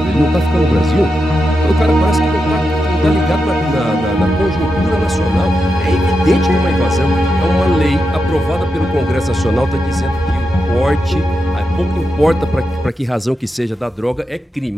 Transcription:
0.00 4.14 D#2 medium
0.00 4.15 D#2 medium
0.00 4.14 D#4 soft
0.00 5.30 D#4 medium
0.00 4.15 F#4 soft
0.00 4.15 A#4 soft
0.00 4.14 F#5 medium
0.00 4.14 A#5 soft
0.00 3.57 D#6 soft
0.00 3.56 E6 soft
0.14 0.49 D#3 medium
0.72 1.07 D#3 soft
1.30 1.65 D#3 medium
1.87 2.23 D#4 medium
1.87 5.30 A#4 soft
1.87 5.30 A#5 medium
2.46 2.81 D#3 medium
3.03 3.38 D#3 medium
3.61 3.96 D#3 soft
4.18 8.76 F#1 medium
4.18 8.76 D#2 medium
4.18 8.76 F#2 medium
4.18 4.53 F#2 medium
4.18 8.80 G#4 soft
4.18 8.76 A#4 medium
4.18 8.77 A#4 medium
4.18 8.80 C#5 soft
4.18 8.78 G#5 medium
4.18 12.79 C#6 soft
4.18 9.78 G6 soft
4.77 5.11 F#2 medium
5.34 5.69 F#2 soft
5.34 8.79 C#4 medium
5.92 6.26 F#2 medium
6.49 6.84 F#3 medium
6.49 9.91 A#4 soft
6.49 9.92 B6 soft
7.08 7.42 F#2 soft
7.65 8.00 F#2 medium
8.23 8.58 F#2 soft
8.79 12.88 F#1 soft
8.79 12.88 D#2 medium
8.79 12.88 F#2 soft
8.79 9.15 F#2 medium
8.79 12.88 C#4 soft
8.79 12.88 G#4 soft
8.79 12.88 A#4 soft
8.79 12.88 C#5 soft
8.79 12.88 G#5 soft
9.38 9.73 F#2 soft
9.78 11.64 G#6 soft
9.96 10.30 F#2 soft
10.54 10.88 F#2 medium
11.11 11.46 F#3 soft
11.70 12.04 F#2 soft
12.26 12.61 F#2 medium

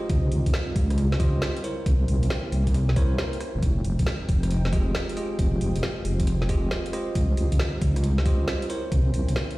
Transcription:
0.00 1.60 C4 medium
0.00 1.60 D#4 medium
0.00 1.18 F4 medium
0.00 1.18 G4 medium
0.00 1.18 C5 medium
0.00 1.18 D#5 medium
0.09 0.29 C#2 medium
0.09 1.63 G3 medium
0.09 1.62 F4 medium
0.09 kick loud
0.09 closed hi-hat medium
0.32 0.43 C#2 medium
0.32 open hi-hat medium
0.46 0.52 C#2 medium
0.46 kick medium
0.46 closed hi-hat medium
0.54 snare loud
0.76 1.40 C#2 medium
0.76 kick loud
0.76 open hi-hat loud
0.90 cross-stick medium
0.90 closed hi-hat medium
0.98 closed hi-hat medium
1.12 snare medium
1.20 1.62 F4 medium
1.20 1.62 G4 medium
1.20 1.62 C5 medium
1.20 1.62 D#5 medium
1.20 kick loud
1.20 open hi-hat loud
1.42 snare loud
1.57 closed hi-hat soft
1.64 3.61 A#3 medium
1.64 3.61 C#4 medium
1.64 2.95 E4 medium
1.64 3.61 E4 medium
1.64 3.61 G4 medium
1.64 2.95 A#4 medium
1.64 2.95 C5 medium
1.64 2.95 C#5 medium
1.64 open hi-hat loud
1.86 2.05 C2 loud
1.86 kick loud
1.86 closed hi-hat medium
2.08 2.20 C2 medium
2.08 open hi-hat medium
2.23 2.29 C2 medium
2.23 closed hi-hat medium
2.30 snare loud
2.52 3.16 C2 medium
2.52 open hi-hat loud
2.67 kick medium
2.67 closed hi-hat medium
2.74 cross-stick soft
2.74 closed hi-hat medium
2.89 snare medium
2.96 3.62 E4 medium
2.96 3.62 A#4 medium
2.96 3.62 C5 medium
2.96 3.62 C#5 loud
2.96 kick loud
2.96 open hi-hat medium
3.18 snare loud
3.33 closed hi-hat soft
3.40 cross-stick medium
3.40 open hi-hat loud
3.55 3.61 G1 loud
3.62 3.82 F1 loud
3.62 7.12 G#3 medium
3.62 8.66 C4 medium
3.62 5.37 D#4 medium
3.62 7.12 G5 medium
3.62 kick loud
3.62 closed hi-hat medium
3.84 3.96 F1 medium
3.84 open hi-hat medium
3.99 4.05 F1 loud
3.99 kick medium
3.99 closed hi-hat medium
4.06 snare loud
4.29 4.93 F1 loud
4.29 kick loud
4.29 open hi-hat loud
4.43 cross-stick soft
4.43 closed hi-hat medium
4.51 closed hi-hat medium
4.65 snare medium
4.73 5.15 F4 medium
4.73 5.15 G4 medium
4.73 5.15 G#4 medium
4.73 5.15 D#5 medium
4.73 kick loud
4.73 open hi-hat medium
4.95 snare loud
5.09 closed hi-hat medium
5.17 6.47 F4 medium
5.17 6.47 G4 medium
5.17 6.47 G#4 medium
5.17 6.47 D#5 medium
5.17 open hi-hat loud
5.39 5.58 F1 loud
5.39 8.67 F4 medium
5.39 kick loud
5.39 closed hi-hat medium
5.61 5.73 F1 medium
5.61 open hi-hat loud
5.76 5.82 F1 medium
5.76 closed hi-hat medium
5.83 snare loud
6.05 6.69 F1 medium
6.05 open hi-hat loud
6.20 kick medium
6.20 closed hi-hat medium
6.27 cross-stick soft
6.27 closed hi-hat medium
6.42 snare medium
6.49 6.91 F4 medium
6.49 6.91 G4 medium
6.49 6.91 G#4 medium
6.49 6.92 D#5 medium
6.49 kick medium
6.49 open hi-hat loud
6.71 snare loud
6.86 closed hi-hat medium
6.93 8.24 F4 medium
6.93 8.24 G4 medium
6.93 8.24 C5 medium
6.93 8.24 D#5 medium
6.93 cross-stick medium
6.93 open hi-hat loud
7.15 7.35 C#2 loud
7.15 8.68 G3 medium
7.15 8.68 D#4 medium
7.15 kick loud
7.15 closed hi-hat medium
7.37 7.49 C#2 medium
7.37 open hi-hat loud
7.52 7.58 C#2 loud
7.52 kick medium
7.52 closed hi-hat medium
7.59 snare loud
7.81 8.46 C#2 loud
7.81 kick loud
7.81 open hi-hat loud
7.96 cross-stick soft
7.96 closed hi-hat medium
8.04 closed hi-hat medium
8.18 snare medium
8.26 8.68 F4 medium
8.26 8.68 G4 medium
8.26 8.68 C5 medium
8.26 8.68 D#5 medium
8.26 kick loud
8.26 open hi-hat loud
8.48 snare loud
8.62 closed hi-hat medium
8.70 9.57 A#3 medium
8.70 9.57 C#4 medium
8.70 9.57 E4 medium
8.70 9.57 A#4 medium
8.70 9.57 C5 medium
8.70 9.57 C#5 medium
8.70 9.57 G5 medium
8.70 open hi-hat loud
8.92 9.11 C2 loud
8.92 kick loud
8.92 closed hi-hat medium
9.14 9.26 C2 medium
9.14 open hi-hat loud
9.28 9.34 C2 medium
9.28 closed hi-hat medium
9.36 snare loud
9.51 closed hi-hat soft

